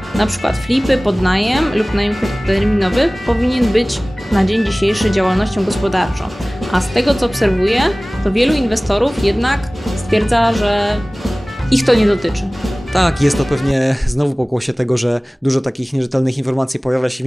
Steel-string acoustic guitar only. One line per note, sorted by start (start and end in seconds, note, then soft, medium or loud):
0.02 0.14 C4 soft
0.02 0.15 D4 medium
0.02 0.14 A4 medium
0.14 0.36 D3 medium
0.14 0.36 F#3 medium
0.14 0.36 C4 medium
0.14 0.37 D4 medium
0.14 0.35 A4 loud
0.36 0.50 C4 soft
0.36 0.50 D4 soft
0.36 0.49 A4 medium
0.49 0.71 F#3 medium
0.49 0.72 C4 medium
0.49 0.72 D4 medium
0.72 0.86 C4 soft
0.72 0.85 D4 soft
0.72 0.84 A4 medium
0.86 1.06 D3 medium
0.86 1.07 F#3 loud
0.86 1.07 C4 medium
0.86 1.06 D4 medium
0.86 1.04 A4 loud
1.05 1.20 C4 soft
1.05 1.19 D4 medium
1.05 1.18 A4 medium
1.19 1.40 G2 medium
1.19 1.41 D3 medium
1.19 1.41 G3 loud
1.19 1.41 B3 medium
1.19 1.41 D4 loud
1.19 1.41 G4 loud
1.42 1.54 G3 medium
1.42 1.55 B3 medium
1.42 1.54 D4 medium
1.42 1.54 G4 medium
1.54 1.75 G2 medium
1.54 1.76 D3 medium
1.54 1.76 G3 medium
1.54 1.76 B3 medium
1.54 1.76 D4 medium
1.54 1.74 G4 medium
1.75 1.88 G3 soft
1.75 1.89 B3 soft
1.75 1.89 D4 medium
1.75 1.88 G4 medium
1.90 2.10 G3 medium
1.90 2.11 B3 medium
1.90 2.10 D4 medium
1.90 2.09 G4 medium
2.10 2.23 G3 soft
2.10 2.23 B3 medium
2.10 2.23 D4 medium
2.10 2.23 G4 medium
2.23 2.45 G2 medium
2.23 2.45 D3 medium
2.23 2.45 G3 medium
2.23 2.45 B3 medium
2.23 2.45 D4 medium
2.23 2.44 G4 medium
2.46 2.58 G3 soft
2.46 2.59 B3 medium
2.46 2.58 D4 medium
2.46 2.58 G4 medium
2.58 2.79 G2 medium
2.58 2.80 D3 medium
2.58 2.80 G3 medium
2.58 2.80 B3 medium
2.58 2.80 D4 medium
2.58 2.80 G4 medium
2.81 2.93 G3 soft
2.81 2.94 B3 medium
2.81 2.94 D4 soft
2.81 2.93 G4 medium
2.93 3.14 G2 medium
2.93 3.15 D3 medium
2.93 3.15 G3 medium
2.93 3.15 B3 loud
2.93 3.15 D4 medium
2.93 3.15 G4 loud
3.16 3.26 G3 soft
3.16 3.27 B3 medium
3.16 3.28 G4 medium
3.27 3.49 G3 medium
3.27 3.49 B3 medium
3.27 3.48 D4 medium
3.27 3.47 G4 medium
3.49 3.61 G3 medium
3.49 3.62 B3 medium
3.49 3.62 D4 medium
3.49 3.61 G4 medium
3.61 3.83 G2 medium
3.61 3.83 D3 medium
3.61 3.84 G3 loud
3.61 3.84 B3 loud
3.61 3.84 D4 loud
3.61 3.82 G4 loud
3.83 3.97 B3 medium
3.83 3.97 D4 medium
3.83 3.96 G4 medium
3.87 3.97 G3 medium
3.97 4.18 D3 medium
3.97 4.18 F#3 medium
3.97 4.19 C4 medium
3.97 4.19 D4 medium
3.97 4.17 A4 medium
4.19 4.32 C4 soft
4.19 4.32 D4 soft
4.19 4.31 A4 medium
4.31 4.53 D3 medium
4.31 4.53 F#3 medium
4.31 4.54 C4 medium
4.31 4.54 D4 medium
4.31 4.53 A4 medium
4.54 4.67 C4 medium
4.54 4.67 D4 medium
4.54 4.66 A4 medium
4.66 4.88 F#3 medium
4.66 4.89 C4 medium
4.66 4.89 D4 medium
4.66 4.88 A4 medium
4.89 5.01 C4 soft
4.89 5.02 D4 medium
4.89 5.01 A4 medium
5.02 5.23 D3 medium
5.02 5.23 F#3 medium
5.02 5.23 C4 medium
5.02 5.22 D4 medium
5.02 5.20 A4 medium
5.22 5.36 C4 soft
5.22 5.36 D4 soft
5.22 5.35 A4 medium
5.36 5.57 G2 medium
5.36 5.57 D3 medium
5.36 5.58 G3 medium
5.36 5.58 B3 medium
5.36 5.58 D4 loud
5.36 5.56 G4 medium
5.58 5.70 G3 soft
5.58 5.71 B3 soft
5.58 5.71 D4 medium
5.58 5.70 G4 medium
5.71 5.92 G2 medium
5.71 5.92 D3 medium
5.71 5.92 G3 medium
5.71 5.93 B3 medium
5.71 5.92 D4 medium
5.71 5.91 G4 medium
5.92 6.04 G3 soft
5.92 6.05 B3 medium
5.92 6.05 D4 medium
5.92 6.05 G4 medium
6.05 6.27 G3 medium
6.05 6.27 B3 medium
6.05 6.27 D4 medium
6.05 6.26 G4 medium
6.27 6.39 G3 soft
6.27 6.40 B3 medium
6.27 6.40 D4 medium
6.27 6.40 G4 medium
6.40 6.61 G2 medium
6.40 6.62 D3 medium
6.40 6.62 G3 medium
6.40 6.62 B3 medium
6.40 6.62 D4 loud
6.40 6.60 G4 loud
6.61 6.75 G3 soft
6.61 6.75 B3 medium
6.61 6.75 D4 medium
6.61 6.74 G4 medium
6.76 6.97 G2 loud
6.76 6.97 D3 loud
6.76 6.97 G3 loud
6.76 6.97 B3 medium
6.76 6.96 D4 loud
6.76 6.95 G4 loud
6.96 7.09 G3 medium
6.96 7.09 B3 medium
6.96 7.10 D4 medium
6.96 7.09 G4 medium
7.09 7.31 G2 loud
7.09 7.31 D3 loud
7.09 7.31 G3 medium
7.09 7.31 B3 medium
7.09 7.31 D4 loud
7.09 7.30 G4 loud
7.31 7.43 G3 soft
7.31 7.44 B3 medium
7.31 7.44 D4 medium
7.31 7.44 G4 medium
7.44 7.66 G3 medium
7.44 7.66 B3 medium
7.44 7.66 D4 medium
7.44 7.65 G4 medium
7.66 7.79 G3 medium
7.66 7.80 B3 soft
7.66 7.79 D4 soft
7.66 7.78 G4 medium
7.79 8.00 G2 medium
7.79 8.01 D3 medium
7.79 8.01 G3 medium
7.79 8.01 B3 medium
7.79 8.01 D4 medium
7.79 8.00 G4 medium
8.03 8.15 G3 soft
8.03 8.15 B3 medium
8.03 8.14 D4 medium
8.15 8.36 G2 medium
8.15 8.36 D3 medium
8.15 8.36 G3 medium
8.15 8.36 B3 medium
8.15 8.36 D4 medium
8.15 8.36 G4 medium
8.37 8.49 G3 soft
8.37 8.50 B3 medium
8.37 8.49 D4 medium
8.37 8.49 G4 medium
8.49 8.70 G2 loud
8.49 8.71 D3 medium
8.49 8.71 G3 loud
8.49 8.71 B3 loud
8.49 8.71 D4 loud
8.49 8.70 G4 loud
8.71 8.82 G3 soft
8.71 8.84 B3 medium
8.71 8.84 D4 medium
8.71 8.83 G4 medium
8.83 9.05 G3 medium
8.83 9.06 B3 medium
8.83 9.05 D4 medium
8.83 9.04 G4 medium
9.05 9.17 G3 medium
9.05 9.18 B3 medium
9.05 9.18 D4 medium
9.05 9.17 G4 medium
9.17 9.39 G2 medium
9.17 9.39 D3 medium
9.17 9.39 G3 medium
9.17 9.40 B3 medium
9.17 9.39 D4 medium
9.17 9.38 G4 loud
9.39 9.52 G3 medium
9.39 9.52 B3 medium
9.39 9.52 D4 medium
9.39 9.52 G4 medium
9.51 9.73 D3 loud
9.51 9.74 F#3 medium
9.51 9.74 C4 loud
9.51 9.74 D4 loud
9.51 9.72 A4 loud
9.73 9.84 C4 medium
9.73 9.86 D4 medium
9.73 9.86 A4 medium
9.84 10.07 D3 medium
9.84 10.08 F#3 loud
9.84 10.08 C4 medium
9.84 10.07 D4 loud
9.84 10.06 A4 loud
10.07 10.20 C4 soft
10.07 10.21 D4 medium
10.07 10.20 A4 medium
10.20 10.42 F#3 medium
10.20 10.43 C4 medium
10.20 10.43 D4 medium
10.20 10.41 A4 medium
10.42 10.55 C4 soft
10.42 10.55 D4 medium
10.42 10.56 A4 medium
10.55 10.77 D3 medium
10.55 10.77 F#3 medium
10.55 10.78 C4 medium
10.55 10.77 D4 medium
10.55 10.75 A4 medium
10.76 10.90 C4 soft
10.76 10.90 D4 medium
10.76 10.90 A4 medium
10.90 11.12 D3 medium
10.90 11.12 F#3 medium
10.90 11.13 C4 medium
10.90 11.12 D4 medium
10.90 11.09 A4 medium
11.11 11.25 D4 medium
11.11 11.24 A4 medium
11.15 11.25 C4 soft
11.25 11.47 D3 medium
11.25 11.47 F#3 loud
11.25 11.47 C4 loud
11.25 11.46 D4 loud
11.25 11.44 A4 loud
11.45 11.59 C4 soft
11.45 11.59 D4 medium
11.45 11.59 A4 medium
11.58 11.81 F#3 medium
11.58 11.82 C4 medium
11.58 11.82 D4 medium
11.58 11.81 A4 medium
11.82 11.94 C4 medium
11.82 11.95 D4 medium
11.82 11.95 A4 medium
11.94 12.16 D3 medium
11.94 12.16 F#3 medium
11.94 12.17 C4 medium
11.94 12.16 D4 medium
11.94 12.14 A4 medium
12.15 12.30 C4 soft
12.15 12.29 D4 soft
12.15 12.28 A4 medium
12.28 12.50 G2 medium
12.28 12.51 D3 medium
12.28 12.51 G3 medium
12.28 12.51 B3 medium
12.28 12.50 D4 medium
12.28 12.49 G4 loud
12.50 12.63 G3 medium
12.50 12.63 B3 medium
12.50 12.63 D4 medium
12.50 12.63 G4 medium
12.63 12.85 G2 medium
12.63 12.86 D3 loud
12.63 12.86 G3 medium
12.63 12.86 B3 medium
12.63 12.85 D4 loud
12.63 12.84 G4 loud
12.85 12.98 G3 soft
12.85 12.99 B3 soft
12.85 12.99 D4 medium
12.85 12.98 G4 medium
12.99 13.20 G3 medium
12.99 13.21 B3 medium
12.99 13.20 D4 medium
12.99 13.19 G4 medium
13.20 13.33 G3 medium
13.20 13.34 B3 medium
13.20 13.34 D4 medium
13.20 13.33 G4 medium
13.34 13.55 G2 medium
13.34 13.56 D3 medium
13.34 13.56 G3 medium
13.34 13.56 B3 medium
13.34 13.55 D4 loud
13.34 13.54 G4 loud
13.55 13.67 G3 soft
13.55 13.68 B3 medium
13.55 13.68 D4 medium
13.55 13.68 G4 medium
13.68 13.71 G2 medium
13.68 13.71 D3 medium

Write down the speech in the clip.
Na przykład flipy, podnajem lub najem krótkoterminowy powinien być na dzień dzisiejszy działalnością gospodarczą. A z tego, co obserwuję, to wielu inwestorów jednak stwierdza, że ich to nie dotyczy. Tak, jest to pewnie znowu pokłosie tego, że dużo takich nierzetelnych informacji pojawia się w